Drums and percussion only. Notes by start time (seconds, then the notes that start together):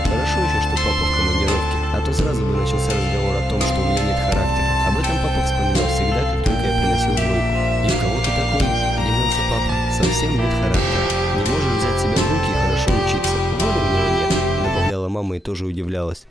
0.05 kick, ride
0.77 ride
1.48 cross-stick, ride
2.19 kick, ride
2.90 ride
3.61 cross-stick, ride
3.97 ride
4.32 kick, ride
5.04 ride
5.75 snare, ride
6.46 kick, ride
7.17 ride
7.88 snare, ride
8.24 ride
8.60 kick, ride
9.31 ride
10.03 snare, ride
10.74 kick, crash
11.10 ride
11.45 ride
12.16 snare, ride
12.88 kick, ride
13.24 ride
13.60 ride
14.30 snare, ride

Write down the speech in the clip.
Хорошо еще, что папа в командировке командировке. А то сразу бы начался разговор о том, что у меня нет характера. Об этом папа вспоминал всегда, как только я приносил двойку. «И в кого ты такой?»– удивлялся папа. «Совсем нет характера. Не можешь взять себя в руки и хорошо учиться. Воли у него нет»,– добавляла мама и тоже удивлялась.